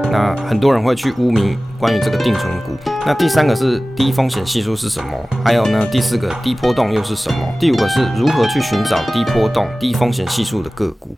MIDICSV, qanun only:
0, 0, Header, 1, 2, 480
1, 0, Start_track
1, 0, Tempo, 660066
1, 28, Time_signature, 3, 2, 24, 8
1, 7945, End_track
2, 0, Start_track
2, 0, Title_t, "Qanun"
2, 0, Program_c, 0, 107
2, 0, Note_on_c, 0, 60, 56
2, 0, Note_on_c, 0, 62, 74
2, 0, Note_on_c, 0, 67, 93
2, 344, Note_off_c, 0, 67, 0
2, 876, Note_off_c, 0, 62, 0
2, 905, Note_off_c, 0, 60, 0
2, 1362, Note_on_c, 0, 74, 94
2, 1547, Note_on_c, 0, 71, 67
2, 1599, Note_on_c, 0, 72, 89
2, 1642, Note_off_c, 0, 71, 0
2, 2078, Note_off_c, 0, 74, 0
2, 2082, Note_on_c, 0, 68, 75
2, 2324, Note_on_c, 0, 67, 77
2, 2366, Note_off_c, 0, 72, 0
2, 2367, Note_off_c, 0, 68, 0
2, 3244, Note_off_c, 0, 67, 0
2, 3989, Note_on_c, 0, 74, 69
2, 4106, Note_off_c, 0, 74, 0
2, 4109, Note_on_c, 0, 74, 78
2, 4825, Note_on_c, 0, 75, 79
2, 4869, Note_off_c, 0, 74, 0
2, 5301, Note_on_c, 0, 77, 86
2, 5517, Note_off_c, 0, 75, 0
2, 5621, Note_off_c, 0, 77, 0
2, 5624, Note_on_c, 0, 77, 73
2, 5659, Note_on_c, 0, 79, 99
2, 6014, Note_on_c, 0, 80, 95
2, 6058, Note_off_c, 0, 79, 0
2, 6134, Note_on_c, 0, 79, 86
2, 6178, Note_off_c, 0, 80, 0
2, 6255, Note_on_c, 0, 75, 81
2, 6269, Note_off_c, 0, 77, 0
2, 6350, Note_on_c, 0, 77, 88
2, 6433, Note_off_c, 0, 79, 0
2, 6436, Note_on_c, 0, 79, 83
2, 6517, Note_off_c, 0, 77, 0
2, 6520, Note_on_c, 0, 77, 87
2, 6599, Note_off_c, 0, 75, 0
2, 6602, Note_on_c, 0, 75, 84
2, 6740, Note_on_c, 0, 74, 73
2, 6784, Note_off_c, 0, 75, 0
2, 7038, Note_off_c, 0, 79, 0
2, 7165, Note_off_c, 0, 77, 0
2, 7725, Note_off_c, 0, 74, 0
2, 7945, End_track
0, 0, End_of_file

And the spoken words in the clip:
那很多人会去污名。关于这个定存股，那第三个是低风险系数是什么？还有呢，第四个低波动又是什么？第五个是如何去寻找低波动、低风险系数的个股？